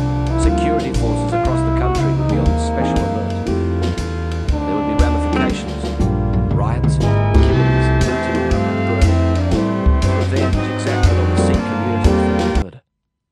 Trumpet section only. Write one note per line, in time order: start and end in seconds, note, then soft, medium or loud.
7.03 7.49 E4 medium
7.03 7.49 A#4 medium
7.03 7.49 D#5 medium
7.03 7.49 G#5 loud
7.53 8.02 G4 loud
7.53 8.02 C5 loud
7.53 8.03 E5 loud
7.53 8.02 A5 loud
8.04 8.46 G4 medium
8.04 8.45 C5 loud
8.04 8.45 E5 medium
8.04 8.45 A5 loud
8.49 8.53 E5 medium
8.54 9.03 C4 medium
8.54 9.03 G4 medium
8.54 9.03 A4 medium
8.54 9.03 F5 loud
9.04 9.37 C4 medium
9.04 9.37 G4 medium
9.04 9.37 A4 medium
9.04 9.38 E5 loud
9.39 9.54 A#3 medium
9.39 9.53 E4 medium
9.39 9.53 G4 medium
9.39 9.54 D5 medium
9.54 10.04 A3 medium
9.54 10.04 E4 medium
9.54 10.04 G4 medium
9.54 10.04 C5 loud
10.06 10.21 A3 medium
10.06 10.21 E4 medium
10.06 10.21 G4 medium
10.06 10.21 C5 medium
10.40 10.47 C4 medium
10.40 10.47 G4 medium
10.40 10.46 A4 medium
10.40 10.46 E5 medium
10.55 10.86 C4 medium
10.55 10.86 F#4 medium
10.55 10.86 G#4 medium
10.55 10.86 D#5 loud
10.89 11.05 D#4 medium
10.89 11.05 G#4 medium
10.89 11.05 C5 medium
10.89 11.05 F#5 loud
11.06 11.55 C4 medium
11.06 11.55 F#4 medium
11.06 11.55 G#4 medium
11.06 11.55 D5 medium
11.56 12.05 F4 loud
11.56 12.05 A#4 loud
11.56 12.06 D5 loud
11.56 12.06 A5 loud
12.07 12.56 F4 medium
12.07 12.56 A#4 medium
12.07 12.56 D5 medium
12.07 12.56 G5 loud
12.57 12.62 D4 medium
12.57 12.62 A4 medium
12.57 12.62 A#4 medium
12.57 12.62 F5 medium